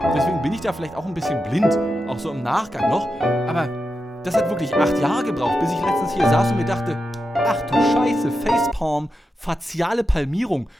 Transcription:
0.01 E2 E5 G#5
0.09 A5
0.16 E5 G#5
1.22 D5 F#5
1.63 G#3 B3 E4 B4 E5
2.79 E5 G#5
3.21 B2 D5 F#5
4.34 C5 E5
4.73 F#3 B3 D4 B4 D5
5.46 F#5 A5
5.83 G5 B5
6.20 A#2 D5 G5
7.35 D5 F5
7.72 A#3 C4 D4 F5 A5
8.49 F5 A#5

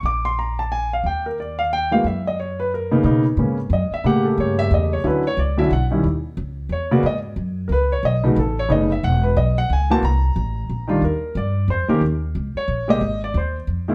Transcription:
0.03 A#1 D6
0.25 C6
0.39 A#5
0.59 A5
0.72 G#5
0.93 F5
1.04 D#2 G5
1.26 A#4
1.40 D5
1.59 F5
1.73 G5
1.91 E3 G#3 A#3 F#4 F5
2.04 F#2 E5
2.27 D#5
2.40 C#5
2.60 B4
2.74 A#4
2.91 C#3 A#3 B3 D#4
3.04 B2 C#3 A#3 B3 D#4
3.37 G#2 C#3 A#3 B3 C#4
3.70 F#2 D#5
3.91 E5, muted upright bass stroke
4.04 A2 C#3 A3 A#3 G4 F#5
4.25 A4
4.38 G2 C#5
4.59 E5
4.71 E2 D#5
4.93 C#5
5.04 D2 D3 F#3 C#4 E4 B4
5.27 C#5
5.37 C#2 D5
5.57 D3 F#3 C#4 E4 E5
5.71 B1 F#5
5.91 D#3 G3 C#4 E4
6.04 D#2
6.37 C#2
6.69 E2 C#5
6.91 C#3 A#3 B3 F#4 D5
7.03 G#2 D#5
7.36 F#2
7.68 C#2 A#4
7.72 B4
7.92 C#5
8.03 B1 D#5
8.24 C#3 A3 B3 D#4 F#4
8.36 A1 A4
8.59 C#5
8.69 F#1 C#3 A3 B3 D#4 D#5
8.92 E5
9.03 E1 F#5
9.23 B4
9.36 B1 D#5
9.58 F#5
9.70 C#2 G#5
9.90 E3 A#3 C4 F#4 A5
10.03 C2 A#5
10.36 A1
10.69 A#1
10.88 D#3 G3 D4 F4
11.02 D#2 A#4
11.35 G2 D5
11.68 F2 C5
11.88 D#3 A#3 C#4 G4 A#4, muted upright bass stroke
12.01 D#2
12.35 C#2
12.55 C#5, muted upright bass stroke
12.68 A#1
12.88 C3 G#3 A#3 G4 D#5
13.01 G#1
13.24 D5
13.34 D#2 C5
13.67 F2
13.88 D#3 G#3 A#3 E4

